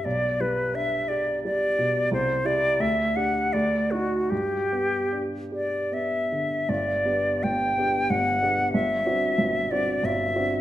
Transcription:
<<
  \new Staff \with { instrumentName = "Flute" } { \time 3/4 \key g \mixolydian \tempo 4 = 86 d''8 b'8 e''8 d''8 d''4 | \key g \major c''8 d''8 e''8 fis''8 d''8 fis'8 | g'4. d''8 e''4 | d''4 g''4 fis''4 |
e''4. d''8 e''4 | }
  \new Staff \with { instrumentName = "Grand piano" } { \time 3/4 \key g \mixolydian b,,8 g8 d'8 g'8 g8 b,8 | \key g \major c,8 <e' g'>8 d,8 <d' g'>8 d,8 <ees' fis'>8 | g,8 b8 d'8 g'8 b8 d8 | <g,, g,>8 <b d' g'>8 <g,, g,>8 <b d' g'>8 <g,, g,>8 <b d' g'>8 |
<g,, g,>8 <c' d' fis'>8 <g,, g,>8 <c' d' fis'>8 <g,, g,>8 <c' d' fis'>8 | }
>>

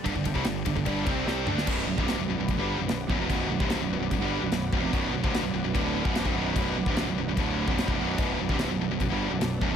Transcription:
<<
  \new Staff \with { instrumentName = "Analog synth pad" } { \time 4/4 \key b \phrygian \tempo 4 = 148 << { <g d' g''>1 | <b fis' d''>1~ | <b fis' d''>1~ | <b fis' d''>1~ |
<b fis' d''>1~ | <b fis' d''>1 | } \\ { a'1 | b'1~ | b'1~ | b'1~ |
b'1 | a'1 | } >> }
  \new Staff \with { instrumentName = "Distorted electric guitar" } { \clef bass \time 4/4 \key b \phrygian <g, d>16 <g, d>16 <g, d>16 <c g>16 <g, d>8 <g, d>16 <g, d>16 <g, d g>8 <c g c'>8 <c g c'>8 <d a d'>8 | <b,, fis, b,>8 <b,, fis,>16 <c, g, c>8 <b,, fis,>16 <b,, fis,>16 <b,, fis,>16 <b,, fis,>16 <g, d g>8 <b,, fis,>16 <b,, fis,>8 <b,, fis,>16 <eis, c>16 | <b,, fis, b,>8 <b,, fis,>16 <c, g, c>8 <b,, fis,>16 <b,, fis,>16 <b,, fis,>16 <b,, fis,>16 <g, d g>8 <b,, fis,>16 <b,, fis,>8 <b,, fis,>16 <eis, c>16 | <b,, fis, b,>8 <b,, fis,>16 <c, g, c>8 <b,, fis,>16 <b,, fis,>16 <b,, fis,>16 <d, a, d>8. <b,, fis, b,>8 <c, g,>16 <b,, fis, b,>8 |
<b,, fis, b,>8 <b,, fis,>16 <c, g, c>8 <b,, fis,>16 <b,, fis,>16 <b,, fis,>16 <d, a, d>8. <b,, fis, b,>8 <c, g,>16 <b,, fis, b,>8 | <b,, fis, b,>8 <b,, fis,>16 <c, g, c>8 <b,, fis,>16 <b,, fis,>16 <b,, fis,>16 <b,, fis,>16 <g, d g>8 <b,, fis,>16 <b,, fis,>8 <b,, fis,>16 eis,16 | }
  \new Staff \with { instrumentName = "Distorted electric guitar" } { \clef bass \time 4/4 \key b \phrygian <g, d>16 <g, d>16 <g, d>16 <c g>16 <g, d>8 <g, d>16 <g, d>16 <g, d g>8 <c g c'>8 <c g c'>8 <d a d'>8 | <b,, fis, b,>8 <b,, fis,>16 <c, g, c>8 <b,, fis,>16 <b,, fis,>16 <b,, fis,>16 <b,, fis,>16 <g, d g>8 <b,, fis,>16 <b,, fis,>8 <b,, fis,>16 <eis, c>16 | <b,, fis, b,>8 <b,, fis,>16 <c, g, c>8 <b,, fis,>16 <b,, fis,>16 <b,, fis,>16 <b,, fis,>16 <g, d g>8 <b,, fis,>16 <b,, fis,>8 <b,, fis,>16 <eis, c>16 | <b,, fis, b,>8 <b,, fis,>16 <c, g, c>8 <b,, fis,>16 <b,, fis,>16 <b,, fis,>16 <d, a, d>8. <b,, fis, b,>8 <c, g,>16 <b,, fis, b,>8 |
<b,, fis, b,>8 <b,, fis,>16 <c, g, c>8 <b,, fis,>16 <b,, fis,>16 <b,, fis,>16 <d, a, d>8. <b,, fis, b,>8 <c, g,>16 <b,, fis, b,>8 | <b,, fis, b,>8 <b,, fis,>16 <c, g, c>8 <b,, fis,>16 <b,, fis,>16 <b,, fis,>16 <b,, fis,>16 <g, d g>8 <b,, fis,>16 <b,, fis,>8 <b,, fis,>16 <eis, c>16 | }
  \new Staff \with { instrumentName = "Picked electric bass" } { \clef bass \time 4/4 \key b \phrygian g,,16 g,,16 g,,16 c,16 g,,8 g,,16 g,,16 g,,8 c,8 c,8 d,8 | b,,,8 b,,,16 c,,8 b,,,16 b,,,16 b,,,16 b,,,16 g,,8 b,,,16 b,,,8 b,,,16 eis,,16 | b,,,8 b,,,16 c,,8 b,,,16 b,,,16 b,,,16 b,,,16 g,,8 b,,,16 b,,,8 b,,,16 eis,,16 | b,,,8 b,,,16 c,,8 b,,,16 b,,,16 b,,,16 d,,8. b,,,8 c,,16 b,,,8 |
b,,,8 b,,,16 c,,8 b,,,16 b,,,16 b,,,16 d,,8. b,,,8 c,,16 b,,,8 | b,,,8 b,,,16 c,,8 b,,,16 b,,,16 b,,,16 b,,,16 g,,8 b,,,16 b,,,8 b,,,16 eis,,16 | }
  \new DrumStaff \with { instrumentName = "Drums" } \drummode { \time 4/4 <bd cymr>16 bd16 <bd cymr>16 bd16 <cymr sn>8 <bd cymr>16 bd16 <bd cymr>8 <bd cymr>8 sn8 toml16 sn16 | <cymc bd>8. bd16 <cymc sn>4 <cymc bd>4 <cymc sn>8 bd8 | <cymc bd>8. bd16 <cymc sn>4 <cymc bd>4 <cymc sn>8 bd8 | <cymc bd>8. bd16 <cymc sn>4 <cymc bd>8. bd16 <cymc sn>16 bd8. |
<cymc bd>8. bd16 <cymc sn>4 <cymc bd>8. bd16 <cymc sn>16 bd8. | <cymc bd>8. bd16 <cymc sn>4 <cymc bd>4 <cymc sn>8 bd8 | }
>>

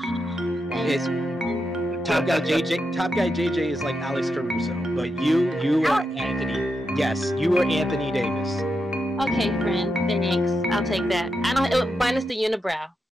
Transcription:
<<
  \new Staff \with { instrumentName = "Marimba" } { \time 9/8 \key c \dorian \tempo 4. = 59 bes8 f'8 c'8 f'8 bes8 f'8 c'8 bes'8 c'8 | bes8 f'8 c'8 f'8 bes8 f'8 c'8 bes'8 c'8 | c'8 g'8 c'8 g'8 c'8 g'8 c'8 bes'8 c'8 | bes8 f'8 bes8 f'8 bes8 f'8 bes8 bes'8 c'8 | }
  \new Staff \with { instrumentName = "French horn" } { \clef bass \time 9/8 \key c \dorian f1~ f8~ | f1 r8 | g1~ g8 | f1 r8 | }
  \new Staff \with { instrumentName = "Cello" } { \clef bass \time 9/8 \key c \dorian f,4 c4 f,4 c4. | f,4 c4 f,4 c4. | c,4 g,4 c,4 g,4. | d,4 f,4 d,4 f,4. | }
>>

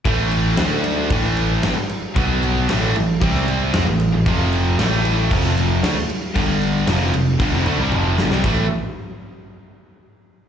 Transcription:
<<
  \new Staff \with { instrumentName = "Distorted electric guitar" } { \clef bass \time 4/4 \key a \minor \tempo 4 = 115 <a, e a>4 <d a d'>4 <a, e a>4 <g, d>16 r8. | <b, fis b>4 <a, e a>8 <a, e>8 <c g c'>4 <f c'>16 <a, e>8 <a, e>16 | <f, c f>4 <a, e a>4 <f, c f>4 <d a>16 r8. | <g, d g>4 <f, c f>8 <f, c>8 <g, d>16 <f, c>16 <d a>16 <c g>16 <f, c f>8 <g, d>16 <c g>16 |
<a, e a>8 r2. r8 | }
  \new Staff \with { instrumentName = "Overdriven electric guitar" } { \clef bass \time 4/4 \key a \minor <a, e a>4 <d a d'>4 <a, e a>4 <g, d>16 r8. | <b, fis b>4 <a, e a>8 <a, e>8 <c g c'>4 <f c'>16 <a, e>8 <a, e>16 | <f, c f>4 <a, e a>4 <f, c f>4 <d a>16 r8. | <g, d g>4 <f, c f>8 <f, c>8 <g, d>16 <f, c>16 <d a>16 <c g>16 <f, c f>8 <g, d>16 <c g>16 |
<a, e a>8 r2. r8 | }
  \new Staff \with { instrumentName = "Overdriven electric guitar" } { \clef bass \time 4/4 \key a \minor <a, e a>4 <d a d'>4 <a, e a>4 <g, d>16 r8. | <b, fis b>4 <a, e a>8 <a, e>8 <c g c'>4 <f c'>16 <a, e>8 <a, e>16 | <f, c f>4 <a, e a>4 <f, c f>4 <d a>16 r8. | <g, d g>4 <f, c f>8 <f, c>8 <g, d>16 <f, c>16 <d a>16 <c g>16 <f, c f>8 <g, d>16 <c g>16 |
<a, e a>8 r2. r8 | }
  \new Staff \with { instrumentName = "Picked electric bass" } { \clef bass \time 4/4 \key a \minor a,,4 d,4 a,,4 g,,16 r8. | b,,4 a,,8 a,,8 c,4 f,16 a,,8 a,,16 | f,,4 a,,4 f,,4 d,16 r8. | g,,4 f,,8 f,,8 g,,16 f,,16 d,16 c,16 f,,8 g,,16 c,16 |
a,,8 r2. r8 | }
  \new DrumStaff \with { instrumentName = "Drums" } \drummode { \time 4/4 <cymc bd>8 cymc8 <cymc sn>8 cymc8 <cymc bd>8 cymc8 <cymc sn>8 cymc8 | <cymc bd>8 cymc8 <cymc sn>8 cymc8 <cymc bd>16 sn16 cymc8 <cymc sn>8 cymc8 | <cymc bd>8 cymc8 <cymc sn>8 cymc8 <cymc bd>16 sn16 cymc8 <cymc sn>8 cymc8 | <cymc bd>8 cymc8 <cymc sn>8 cymc8 <cymc bd>8 cymc8 tommh8 sn16 sn16 |
<cymc bd>4 r4 r4 r4 | }
>>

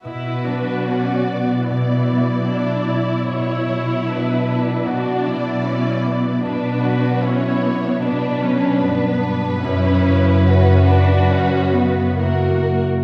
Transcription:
<<
  \new Staff \with { instrumentName = "Violin section" } { \time 4/4 \key b \minor \tempo 4 = 74 b'4 d''4 d''2 | cis''4 b'4 d''2 | b'4 cis''4 b'2~ | b'2. ais'8. r16 | }
  \new Staff \with { instrumentName = "Violin section" } { \time 4/4 \key b \minor fis'2 e'2~ | e'4 d'8 d'8 fis'8 e'4. | d'8 fis'8 e'4 d'2 | e'4 fis'2 fis'8. r16 | }
  \new Staff \with { instrumentName = "Viola section" } { \time 4/4 \key b \minor e'8 d'8 cis'8 b4. d'8 e'8~ | e'2 d'4 cis'8 b8 | d'4 cis'8 b8 d'8 cis'8 b4 | cis'4 cis'8 d'8 cis'8 b8 ais8. r16 | }
  \new Staff \with { instrumentName = "Harp" } { \time 4/4 \key b \minor b,8 fis8 fis'8 d'8 b,8 fis8 fis'8 d'8 | b,8 fis8 fis'8 d'8 b,8 fis8 fis'8 d'8 | b,8 fis8 fis'8 d'8 b,8 fis8 fis'8 d'8 | fis,8 cis8 e'8 cis'8 fis,8 cis8 e'8 cis'8 | }
  \new Staff \with { instrumentName = "Cello section" } { \clef bass \time 4/4 \key b \minor b,1 | b,1 | b,2. g,4 | fis,2.~ fis,8. r16 | }
>>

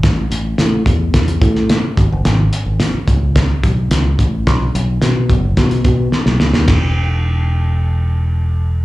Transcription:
<<
  \new Staff \with { instrumentName = "Fingered electric bass" } { \clef bass \time 4/4 \key fis \dorian \tempo 4 = 108 a,,8 a,,8 a,8 e,8 e,8 a,8. r16 gis,,16 fis,,16 | gis,,8 r16 gis,,16 r8 cis,4 b,,8 cis,8 a,,8 | b,,8 b,,8 b,8 fis,,8 b,8 b,8 r16 b,,16 cis,16 dis,16 | e,,1 | }
  \new DrumStaff \with { instrumentName = "Drums" } \drummode { \time 4/4 <hh bd sn>8 hh8 <hh sn>8 <hh bd>8 <hh bd sn>16 hh16 <hh bd>16 sn16 <hh sn>8 <hh bd>8 | <hh sn>8 hh8 <hh sn>8 <hh bd>8 <hh bd sn>8 <hh bd>8 <hh sn>8 <hh bd>8 | <hh bd sn>8 hh8 <hh sn>8 <hh bd>8 <hh bd sn>16 hh16 <hh bd>8 sn16 sn16 sn16 sn16 | <bd rb sn>4 r4 r4 r4 | }
>>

